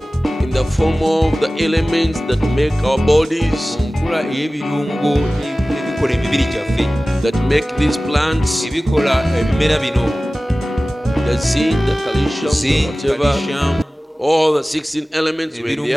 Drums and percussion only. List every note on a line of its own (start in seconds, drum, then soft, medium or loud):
0.13 closed hi-hat medium
0.25 snare loud
0.40 kick loud
0.40 closed hi-hat soft
0.51 snare soft
0.51 open hi-hat medium
0.67 closed hi-hat medium
0.78 kick loud
0.78 closed hi-hat medium
0.94 snare soft
0.94 closed hi-hat soft
1.06 closed hi-hat medium
1.22 kick loud
1.22 snare soft
1.22 closed hi-hat soft
1.33 snare loud
1.50 closed hi-hat soft
1.61 snare soft
1.61 closed hi-hat medium
1.77 kick loud
1.77 closed hi-hat medium
1.88 closed hi-hat medium
2.04 kick medium
2.04 closed hi-hat soft
2.15 closed hi-hat medium
2.32 snare soft
2.32 closed hi-hat medium
2.43 snare loud
2.59 closed hi-hat soft
2.70 open hi-hat medium
2.86 closed hi-hat medium
2.97 closed hi-hat medium
3.15 snare soft
3.25 closed hi-hat medium
3.41 snare soft
3.41 closed hi-hat medium
3.53 snare loud
3.69 closed hi-hat soft
3.79 kick medium
3.79 snare soft
3.79 closed hi-hat medium
3.96 closed hi-hat medium
5.15 kick medium
5.15 crash medium
5.31 snare soft
5.31 closed hi-hat soft
5.43 closed hi-hat medium
5.58 kick medium
5.58 snare soft
5.58 closed hi-hat medium
5.70 snare loud
5.86 closed hi-hat soft
5.97 snare soft
5.97 closed hi-hat medium
6.13 kick medium
6.13 closed hi-hat medium
6.24 closed hi-hat medium
6.41 kick medium
6.41 closed hi-hat soft
6.52 closed hi-hat medium
6.68 snare soft
6.68 closed hi-hat soft
6.80 snare loud
6.96 closed hi-hat soft
7.06 open hi-hat medium
7.22 closed hi-hat medium
7.34 closed hi-hat medium
7.50 snare soft
7.50 closed hi-hat soft
7.62 closed hi-hat medium
7.78 snare soft
7.78 closed hi-hat medium
7.89 snare loud
8.05 closed hi-hat soft
8.16 kick loud
8.16 closed hi-hat medium
8.32 closed hi-hat medium
8.43 kick loud
8.43 closed hi-hat loud
8.60 snare soft
8.60 closed hi-hat soft
8.71 snare soft
8.71 closed hi-hat medium
8.87 closed hi-hat soft
8.98 snare loud
9.14 kick loud
9.14 closed hi-hat soft
9.25 snare soft
9.25 open hi-hat medium
9.41 closed hi-hat medium
9.52 kick loud
9.52 closed hi-hat medium
9.68 snare soft
9.68 closed hi-hat soft
9.80 closed hi-hat medium
9.95 kick loud
9.95 snare soft
9.95 closed hi-hat medium
10.07 snare loud
10.23 closed hi-hat soft
10.33 snare soft
10.33 closed hi-hat medium
10.50 kick medium
10.50 closed hi-hat medium
10.61 closed hi-hat medium
10.78 kick medium
10.78 closed hi-hat soft
10.88 closed hi-hat medium
11.05 snare soft
11.05 closed hi-hat soft
11.17 snare loud
11.32 closed hi-hat soft
11.43 open hi-hat medium
11.60 closed hi-hat medium
11.71 closed hi-hat medium
11.87 snare soft
11.87 closed hi-hat soft
11.98 closed hi-hat medium
12.14 snare soft
12.14 closed hi-hat medium
12.26 snare loud
12.42 closed hi-hat soft
12.53 kick loud
12.53 snare soft
12.53 closed hi-hat medium
12.69 closed hi-hat medium
12.80 kick loud
12.80 closed hi-hat medium
12.97 snare soft
12.97 closed hi-hat soft
13.08 snare soft
13.08 closed hi-hat medium
13.24 closed hi-hat medium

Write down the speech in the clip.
in the form of the elements that make our bodies, mu nkula ey'ebirungo ebikola emibiri gyaffe. that make these plants, ebikola ebimera bino. the zinc, the calcium, the whatever, calcium all the 16 elements were in ebirungo the